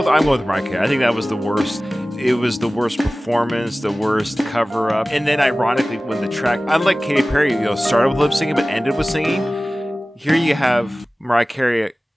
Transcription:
Already playing: tine electric piano G#3 D#4 G4 G#4 D#5 F5
0.02 closed hi-hat
0.19 finger snap, snare, closed hi-hat
0.51 tine electric piano G3 G#3 D#4 C5, muted fingered electric bass stroke, snare, open hi-hat
0.72 fingered electric bass G#1, closed hi-hat
0.87 tine electric piano D#4 A#4, kick, closed hi-hat
1.10 snare
1.22 fingered electric bass G#1, tine electric piano C4 G#4, closed hi-hat
1.42 closed hi-hat
1.56 fingered electric bass F1, tine electric piano G3 A3 D#4 C5, snare, closed hi-hat
1.61 finger snap
1.91 fingered electric bass A1, tine electric piano C#4 A#4, kick, closed hi-hat
2.11 closed hi-hat
2.26 fingered electric bass A#1, tine electric piano G#3 C4 C#4 D#4, closed hi-hat
2.62 kick, closed hi-hat
2.81 closed hi-hat
2.97 finger snap, snare, closed hi-hat
3.31 tine electric piano G#3 C4 C#4 D#4, muted fingered electric bass stroke, closed hi-hat
3.50 fingered electric bass C#2, kick
3.67 closed hi-hat
3.88 snare
4.02 fingered electric bass C2, closed hi-hat
4.20 kick, closed hi-hat
4.36 fingered electric bass A#1, finger snap, snare, closed hi-hat
4.70 tine electric piano A#4 F5, closed hi-hat
4.90 fingered electric bass A#1, kick
5.06 fingered electric bass C2, kick, closed hi-hat
5.34 tine electric piano D5
5.41 tine electric piano G4 D#5, closed hi-hat
5.76 tine electric piano D#4 C5, snare, closed hi-hat
5.80 finger snap
6.11 tine electric piano G3 A#3 D#4 G4 D#5, muted fingered electric bass stroke, snare, closed hi-hat
6.31 fingered electric bass D#2, closed hi-hat
6.46 tine electric piano D#4 A#4, kick, closed hi-hat
6.68 snare
6.81 fingered electric bass D#2, tine electric piano D#4 C5, closed hi-hat
7.00 closed hi-hat
7.16 tine electric piano G4 D#5, snare, closed hi-hat
7.20 finger snap
7.50 fingered electric bass A#1, tine electric piano G3 A#3 D#4 G#4 F5, kick, closed hi-hat
7.70 closed hi-hat
7.78 tine electric piano F5
7.85 fingered electric bass C2, tine electric piano G3 A#3 D#4 G4 D#5, closed hi-hat
8.20 tine electric piano A#4 G5, kick, closed hi-hat
8.40 closed hi-hat
8.54 tine electric piano A#4 F5, snare, closed hi-hat
8.59 finger snap
8.89 tine electric piano G4 D#5, muted fingered electric bass stroke, snare, closed hi-hat
9.08 fingered electric bass D#2, kick, closed hi-hat
9.24 fingered electric bass C2, tine electric piano G4 D#5, kick, snare, crash
10.28 fingered electric bass C2, tine electric piano E3 A#3 C#4, kick, crash
10.32 snare
10.64 fingered electric bass F1, tine electric piano G3 G#3 D#4, kick, closed hi-hat
10.99 closed hi-hat

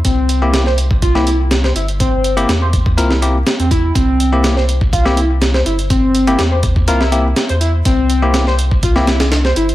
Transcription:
0.05 sub bass C2, analog synth lead C4, kick, closed hi-hat
0.29 closed hi-hat
0.42 tine electric piano A#3 C4 E4 G4
0.54 snare, closed hi-hat
0.66 analog synth lead C5, snare
0.78 closed hi-hat
0.91 kick
1.02 analog synth lead F4, kick, closed hi-hat
1.15 tine electric piano A#3 C4 E4 G4, analog synth lead E4, snare
1.27 analog synth lead E4, closed hi-hat
1.51 snare, closed hi-hat
1.64 analog synth lead C5, snare
1.75 sub bass G1, analog synth lead E4, closed hi-hat
1.88 closed hi-hat
2.00 analog synth lead C4, kick, closed hi-hat
2.24 closed hi-hat
2.37 tine electric piano A#3 C4 E4 G4, closed hi-hat
2.49 sub bass E2, snare, closed hi-hat
2.62 analog synth lead C5
2.73 kick, closed hi-hat
2.86 kick
2.97 sub bass C2, tine electric piano A#3 C4 E4 A#4, analog synth lead F4, closed hi-hat
3.11 analog synth lead E4, snare
3.22 tine electric piano A#3 C4 E4 G4, analog synth lead A#3, closed hi-hat
3.46 snare, closed hi-hat
3.59 sub bass E2, analog synth lead C4, closed hi-hat
3.71 analog synth lead E4, kick, closed hi-hat
3.83 analog synth lead E4
3.95 sub bass C2, analog synth lead C4, kick, closed hi-hat
4.20 closed hi-hat
4.32 tine electric piano A#3 C4 E4 G4
4.44 snare, closed hi-hat
4.56 analog synth lead C5, snare
4.69 closed hi-hat
4.81 kick
4.93 analog synth lead F4, kick, closed hi-hat
5.05 tine electric piano A#3 C4 E4 G4, analog synth lead E4, snare
5.17 analog synth lead E4, closed hi-hat
5.42 snare, closed hi-hat
5.54 analog synth lead C5, snare
5.66 sub bass G1, analog synth lead E4, closed hi-hat
5.79 closed hi-hat
5.90 analog synth lead C4, kick, closed hi-hat
6.15 closed hi-hat
6.27 tine electric piano A#3 C4 E4 G4, closed hi-hat
6.39 sub bass E2, snare, closed hi-hat
6.51 analog synth lead C5
6.63 kick, closed hi-hat
6.76 kick
6.88 sub bass C2, tine electric piano A#3 C4 E4 A#4, analog synth lead F4, closed hi-hat
7.01 analog synth lead E4, snare
7.12 tine electric piano A#3 C4 E4 G4, analog synth lead E4, closed hi-hat
7.36 snare, closed hi-hat
7.49 sub bass E2, analog synth lead C5, closed hi-hat
7.61 analog synth lead E4, closed hi-hat
7.85 sub bass C2, analog synth lead C4, kick, closed hi-hat
8.10 closed hi-hat
8.23 tine electric piano A#3 C4 E4 G4
8.34 snare, closed hi-hat
8.47 analog synth lead C5, snare
8.59 closed hi-hat
8.71 kick
8.83 analog synth lead F4, kick, closed hi-hat
8.96 tine electric piano A#3 C4 E4 G4, analog synth lead E4, snare
9.07 analog synth lead E4, snare, closed hi-hat
9.20 snare, closed hi-hat
9.32 snare, closed hi-hat
9.45 analog synth lead C5, snare
9.56 sub bass G1, analog synth lead E4, closed hi-hat
9.69 closed hi-hat

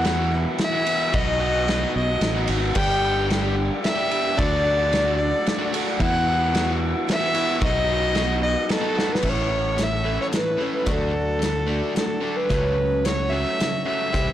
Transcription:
Already playing: fingered electric bass E2, fiddle F#5
0.04 overdriven electric guitar E2 B2 E3 B3 E4 F#4, snare, ride
0.19 overdriven electric guitar E3 B3 E4 F#4
0.31 twelve-string acoustic guitar B3 E4 F#4, muted overdriven electric guitar stroke
0.58 twelve-string acoustic guitar E3 B3 E4 F#4, fiddle E5, snare, ride
0.72 overdriven electric guitar E3 B3 E4 F#4
0.85 overdriven electric guitar E3 B3 E4 F#4, ride
1.12 fingered electric bass B1, overdriven electric guitar B2 F#3 B3 D#4 F#4, fiddle D#5, kick, ride
1.39 overdriven electric guitar F#3 B3 D#4 F#4
1.52 overdriven electric guitar B3 D#4 F#4
1.68 overdriven electric guitar B2 F#3 B3 D#4 F#4, snare, ride
1.80 overdriven electric guitar B3 D#4 F#4
1.95 fingered electric bass B1, fiddle D#5, muted overdriven electric guitar stroke
2.21 fingered electric bass A1, twelve-string acoustic guitar F#3 B3 D#4 F#4, snare, ride
2.35 overdriven electric guitar B3 D#4 F#4
2.48 fingered electric bass G#1, overdriven electric guitar F#3 B3 D#4 F#4, ride
2.75 fingered electric bass G1, overdriven electric guitar G2 D3 G3 B3 D4 G4, fiddle G5, kick, crash
3.03 overdriven electric guitar G3 B3 D4 G4
3.16 overdriven electric guitar G3 B3 D4 G4
3.30 overdriven electric guitar G2 D3 G3 B3 D4 G4, snare, ride
3.42 overdriven electric guitar G3 B3 D4 G4
3.56 muted overdriven electric guitar stroke
3.83 twelve-string acoustic guitar G3 B3 D4 G4, fiddle E5, snare, ride
3.95 overdriven electric guitar G3 B3 D4 G4
4.09 overdriven electric guitar G3 B3 D4 G4, ride
4.36 fingered electric bass D2, overdriven electric guitar D3 F#3 A3 D4 F#4, fiddle D5, kick, ride
4.64 overdriven electric guitar F#3 A3 D4 F#4
4.77 overdriven electric guitar A3 D4 F#4
4.91 overdriven electric guitar D3 F#3 A3 D4 F#4, snare, ride
5.05 overdriven electric guitar A3 D4 F#4
5.17 fiddle D5, muted overdriven electric guitar stroke
5.46 twelve-string acoustic guitar F#3 A3 D4 F#4, snare, ride
5.59 overdriven electric guitar A3 D4 F#4
5.72 overdriven electric guitar F#3 A3 D4 F#4, ride
5.99 overdriven electric guitar E2 B2 E3 B3 E4 F#4, fingered electric bass E2, fiddle F#5, kick, ride
6.26 overdriven electric guitar E3 B3 E4 F#4
6.40 overdriven electric guitar E3 B3 E4 F#4
6.52 overdriven electric guitar E2 B2 E3 B3 E4 F#4, snare, ride
6.65 overdriven electric guitar E3 B3 E4 F#4
6.80 muted overdriven electric guitar stroke
7.07 twelve-string acoustic guitar E3 B3 E4 F#4, snare, ride
7.12 fiddle E5
7.20 overdriven electric guitar E3 B3 E4 F#4
7.33 overdriven electric guitar E3 B3 E4 F#4, ride
7.60 fingered electric bass B1, overdriven electric guitar B2 F#3 B3 D#4 F#4, kick, ride
7.66 fiddle D#5
7.86 overdriven electric guitar F#3 B3 D#4 F#4
8.00 overdriven electric guitar B3 D#4 F#4
8.13 overdriven electric guitar B2 F#3 B3 D#4 F#4, snare, ride
8.27 overdriven electric guitar B3 D#4 F#4
8.42 fiddle D#5, muted overdriven electric guitar stroke
8.69 twelve-string acoustic guitar F#3 B3 D#4 F#4, fiddle A4, snare, ride
8.81 overdriven electric guitar B3 D#4 F#4
8.95 overdriven electric guitar F#3 B3 D#4 F#4, snare
9.15 fiddle B4, snare
9.23 fingered electric bass A1, overdriven electric guitar A2 E3 A3, twelve-string acoustic guitar C#4 E4 A4, kick, crash
9.29 fiddle C#5
9.50 overdriven electric guitar A2 E3
9.77 overdriven electric guitar A2 E3, twelve-string acoustic guitar A3 C#4 E4 A4, snare, closed hi-hat
9.83 fiddle E5
10.04 overdriven electric guitar A2 E3 A3, twelve-string acoustic guitar C#4 E4 A4
10.22 fiddle C#5
10.32 overdriven electric guitar A2 E3, twelve-string acoustic guitar A3 C#4 E4 A4, fiddle B4, snare, closed hi-hat
10.57 overdriven electric guitar A2 E3 A3, twelve-string acoustic guitar A4
10.61 twelve-string acoustic guitar A3 C#4 E4
10.75 fiddle B4
10.85 fingered electric bass D2, overdriven electric guitar D3 A3 D4, twelve-string acoustic guitar F#3 F#4, kick, closed hi-hat
10.90 fiddle A4
11.13 overdriven electric guitar D3 A3
11.39 overdriven electric guitar D3 A3, twelve-string acoustic guitar F#3 D4 F#4, snare, closed hi-hat
11.67 overdriven electric guitar D3 A3 D4, twelve-string acoustic guitar F#4
11.95 overdriven electric guitar D3 A3, twelve-string acoustic guitar F#3 D4 F#4, fiddle A4, snare, closed hi-hat
12.22 overdriven electric guitar D3 A3 D4
12.36 fiddle B4
12.50 fingered electric bass C#2, overdriven electric guitar C#3 F#3 A3, twelve-string acoustic guitar C#4 F#4, kick, closed hi-hat
12.78 overdriven electric guitar C#3 F#3
13.05 overdriven electric guitar C#3 F#3, twelve-string acoustic guitar A3 C#4 F#4, fiddle C#5, snare, closed hi-hat
13.30 overdriven electric guitar C#3 F#3 A3, twelve-string acoustic guitar C#4 F#4, fiddle E5
13.58 overdriven electric guitar C#3 F#3, twelve-string acoustic guitar A3 C#4 F#4, snare, closed hi-hat
13.86 overdriven electric guitar C#3 F#3 A3, fiddle E5
14.13 fingered electric bass C2, overdriven electric guitar C3 E3 G3, twelve-string acoustic guitar C4 E4 G4, kick, closed hi-hat

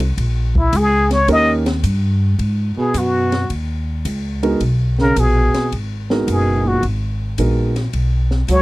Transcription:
Already playing: upright bass C2
0.17 upright bass A#1, kick, ride
0.55 muted trumpet E4, kick
0.73 upright bass C#2, muted trumpet G#4, kick, hi-hat pedal, ride
1.11 muted trumpet C#5, snare, ride
1.28 upright bass D#2, grand piano A#3 C#4 D#4 G4 A#4, muted trumpet D#5, kick, ride
1.66 snare, ride
1.83 upright bass G2, kick, hi-hat pedal, ride
2.39 upright bass G#2, kick, ride
2.77 baritone saxophone B2, muted trumpet G#4, muted upright bass stroke
2.94 upright bass F#2, baritone saxophone B2, muted trumpet F#4, kick, hi-hat pedal, ride
3.32 snare, ride
3.50 upright bass D#2, kick, ride
4.05 upright bass C#2, kick, hi-hat pedal, ride
4.43 grand piano G#3 B3 D#4 F#4 A#4, ride
4.60 upright bass B1, kick, ride
4.99 baritone saxophone C#3, muted trumpet A#4, snare
5.16 upright bass A#1, baritone saxophone B2, muted trumpet G#4, kick, hi-hat pedal, ride
5.54 snare, ride
5.72 upright bass G#1, kick, ride
6.10 grand piano G#3 B3 D#4 F#4 A#4, snare
6.27 upright bass F#1, baritone saxophone B2, kick, hi-hat pedal, ride
6.32 muted trumpet G#4
6.65 baritone saxophone A#2, muted trumpet F#4
6.82 upright bass G#1, kick, ride
7.38 upright bass A#1, grand piano G#3 B3 D#4 F#4 A#4, kick, hi-hat pedal, ride
7.76 snare, ride
7.93 upright bass B1, kick, ride
8.31 snare
8.48 upright bass C#2, baritone saxophone F#3, muted trumpet C#5, kick, hi-hat pedal, ride

